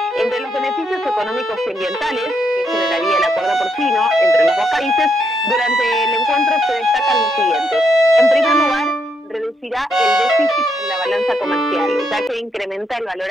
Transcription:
violin
Already playing: G#4
0.13 B4
0.31 A4
0.49 G#4
0.85 F#4
1.03 G#4
1.20 A4
1.57 B4
1.77 C#5
1.94 A4
2.30 B4
2.67 E4 C#5
3.03 D5
3.23 E5
3.41 F#5
3.76 G#5
4.11 E5
4.48 F#5
4.84 G#5
5.20 A5
5.56 B5
5.92 A5
6.27 G#5
6.63 F#5
6.82 G#5
6.99 C#5 A5
7.35 G#5
7.54 F#5
7.72 E5
8.44 D4 D5
9.92 C#5 F#5
10.30 E5
10.49 D5
10.68 C#5
11.05 B4
11.42 D4 A4
11.79 B4
11.99 C#5
12.18 B4

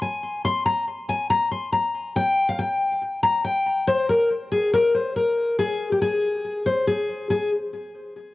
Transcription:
steel-string acoustic guitar
0.02 G#5
0.45 C6
0.66 A#5
1.09 G#5
1.30 A#5
1.51 C6
1.72 A#5
2.16 G5
2.49 F5
2.59 G5
3.23 A#5
3.45 G5
3.87 C5
4.09 A#4
4.52 G#4
4.73 A#4
4.94 C5
5.16 A#4
5.59 G#4
5.92 G4
6.02 G#4
6.66 C5
6.87 G#4
7.30 G#4

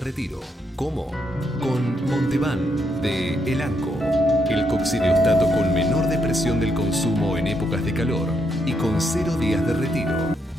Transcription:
harp
1.12 B1 B4
1.35 D3
1.60 C#4 D5
1.86 D4
2.03 C#5
2.09 A4 B4
2.32 D4
2.55 C#4
2.79 A3
3.03 F#2 C#5
3.28 D3
3.52 C#4 D5
3.77 D4
4.00 A4 E5
4.26 D4
4.51 C#4 F#5
4.75 A3
5.00 F#2 E5
5.27 E3
5.50 C#4 F#5
5.74 E4
5.97 A4
6.21 E4
6.45 C#4 G#5
6.69 A3
6.92 C#3 A5
7.17 E3
7.38 C#4
7.61 E4
7.83 A4
8.06 E4
8.27 C#4
8.49 A3
8.70 E2 G#5
8.94 E3
9.16 D4
9.39 E4
9.62 F#4
9.83 E4
10.06 D4 F#5
10.29 F#3

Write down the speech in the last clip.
retiro. ¿Cómo? Con Montevan de Elanco, el coccidiostato con menor depresión del consumo en épocas de calor y con cero días de retiro.